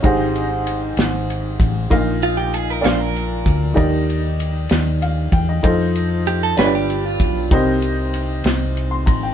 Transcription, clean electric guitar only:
\new Staff \with { instrumentName = "Clean electric guitar" } { \time 6/8 \key ees \major \tempo 4. = 64 r2. | r8 f'16 g'16 aes'16 bes'16 c''16 bes'4~ bes'16 | r2. | r4 g'16 a'16 b'16 g'8 f'8. |
r2. | }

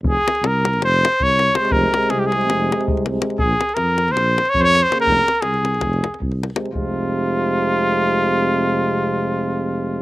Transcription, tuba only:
\new Staff \with { instrumentName = "Tuba" } { \clef bass \time 9/8 \key f \minor \tempo 4. = 108 f,,8 r8 c,4 f,,4 c,4. | f,,8 r8 c,4 f,,4 c,4. | bes,,8 r8 f,4 bes,,4 f,4. | f,,8 r8 c,4 f,,4 c,4. |
f,,1~ f,,8~ | f,,1~ f,,8 | }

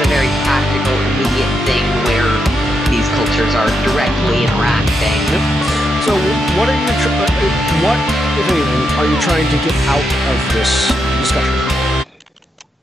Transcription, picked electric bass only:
\new Staff \with { instrumentName = "Picked electric bass" } { \clef bass \time 6/8 \key g \dorian \tempo 4. = 50 g,,8 g,,8 g,,8 g,,8 g,,8 g,,8 | g,,8 g,,8 g,,8 g,,8 g,,8 g,,8 | d,8 d,8 d,8 d,8 d,8 d,8 | d,8 d,8 d,8 d,8 d,8 b,,8 |
c,8 c,8 c,8 c,8 c,8 c,8 | }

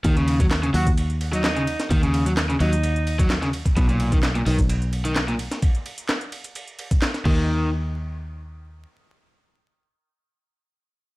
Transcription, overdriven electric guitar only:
\new Staff \with { instrumentName = "Overdriven electric guitar" } { \clef bass \time 4/4 \key ees \minor \tempo 4 = 129 ees16 des8 ges16 r16 des16 ges16 r4 ges16 r16 des16 r8 | ees16 des8 ges16 r16 des16 ges16 r4 ges16 r16 des16 r8 | b,16 ais,8 dis16 r16 ais,16 dis16 r4 dis16 r16 ais,16 r8 | r2. r8 ees8~ |
ees8 r2. r8 | r1 | }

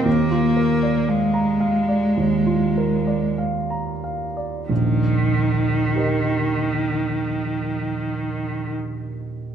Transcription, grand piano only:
\new Staff \with { instrumentName = "Grand piano" } { \time 4/4 \key ees \major \tempo 4 = 49 << { ees,16 f'16 bes'16 d''16 f''16 bes''16 f''16 d''16 ees,16 f'16 bes'16 d''16 f''16 bes''16 f''16 d''16 | <ees,, bes,,>1 | } \\ { r1 | r4 <g' bes' ees''>2. | } >> }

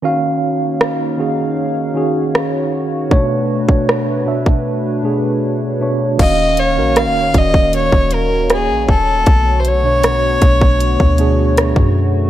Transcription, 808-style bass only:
\new Staff \with { instrumentName = "808-style bass" } { \clef bass \time 4/4 \key ees \minor \tempo 4 = 78 r1 | r1 | ees,,8. bes,,16. ees,,16. ees,,8. ees,,4 bes,,16 ees,,8 | b,,4. b,,8. d,4 fis,8. | }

